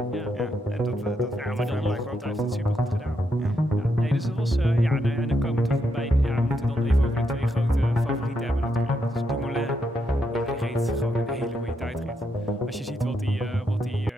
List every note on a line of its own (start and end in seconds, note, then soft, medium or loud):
0.00 0.12 B2 loud
0.13 0.25 G#2 medium
0.26 0.34 G#2 medium
0.40 0.44 B2 loud
0.53 0.58 G#2 medium
0.66 0.78 G#2 medium
0.79 0.91 B2 loud
0.93 1.05 G#2 medium
1.06 1.14 G#2 loud
1.19 1.24 B2 medium
1.32 1.37 G#2 medium
1.46 1.58 G#2 medium
1.59 1.71 B2 loud
1.72 1.84 G#2 medium
1.85 1.93 G#2 loud
1.99 2.04 B2 loud
2.12 2.17 G#2 medium
2.26 2.37 G#2 medium
2.39 2.51 B2 loud
2.52 2.64 G#2 medium
2.65 2.73 G#2 loud
2.79 2.83 B2 loud
2.92 2.97 G#2 medium
3.05 3.13 D#2 medium
3.19 3.26 F#2 medium
3.32 3.44 B2 medium
3.45 3.53 G#2 medium
3.58 3.66 D#3 medium
3.71 3.79 G#2 loud
3.85 3.97 A#2 medium
3.98 4.06 A#2 loud
4.11 4.16 C#3 loud
4.25 4.29 A#2 medium
4.38 4.50 A#2 medium
4.51 4.63 C#2 loud
4.64 4.76 A#2 medium
4.78 4.86 A#2 medium
4.91 4.96 C#3 medium
5.04 5.09 A#2 medium
5.18 5.29 A#2 medium
5.31 5.43 C#2 loud
5.44 5.56 A#2 medium
5.58 5.65 A#2 loud
5.71 5.75 C#3 loud
5.84 5.89 A#2 medium
5.97 6.09 A#2 medium
6.11 6.22 C#2 loud
6.24 6.36 A#2 medium
6.37 6.45 A#2 loud
6.51 6.55 C#3 loud
6.64 6.68 A#2 medium
6.77 6.89 A#2 medium
6.90 7.02 C#2 loud
7.03 7.15 A#2 medium
7.17 7.24 A#2 loud
7.30 7.35 C#3 loud
7.43 7.48 A#2 medium
7.56 7.68 A#2 medium
7.69 7.81 C#2 loud
7.83 7.95 A#2 medium
7.96 8.04 A#2 loud
8.09 8.14 C#3 loud
8.23 8.27 A#2 medium
8.36 8.48 A#2 medium
8.49 8.61 C#2 loud
8.63 8.75 A#2 medium
8.76 8.84 A#2 loud
8.89 8.94 C#3 loud
9.02 9.07 A#2 medium
9.16 9.28 A#2 medium
9.29 9.41 C#2 loud
9.43 9.54 A#2 medium
9.56 9.63 A#2 loud
9.69 9.74 C#3 loud
9.82 9.87 A#2 medium
9.95 10.07 A#2 medium
10.09 10.21 C#2 loud
10.22 10.34 A#2 medium
10.35 10.43 A#2 loud
10.48 10.53 C#3 loud
10.62 10.66 A#2 medium
10.75 10.87 A#2 medium
10.88 11.00 C#2 loud
11.02 11.14 A#2 medium
11.15 11.23 A#2 loud
11.28 11.33 C#3 loud
11.42 11.46 A#2 medium
11.55 11.63 A#2 medium
11.68 11.73 E2 medium
11.81 11.89 E2 medium
11.95 12.06 E2 medium
12.08 12.13 A#2 medium
12.21 12.33 A#2 medium
12.35 12.46 G#2 medium
12.48 12.56 G#2 loud
12.61 12.66 B2 loud
12.74 12.79 G#2 medium
12.87 12.99 G#2 medium
13.01 13.12 B2 loud
13.14 13.26 G#2 medium
13.27 13.35 G#2 medium
13.41 13.45 B2 loud
13.54 13.59 G#2 medium
13.67 13.79 G#2 medium
13.80 13.92 B2 loud
13.94 14.06 G#2 medium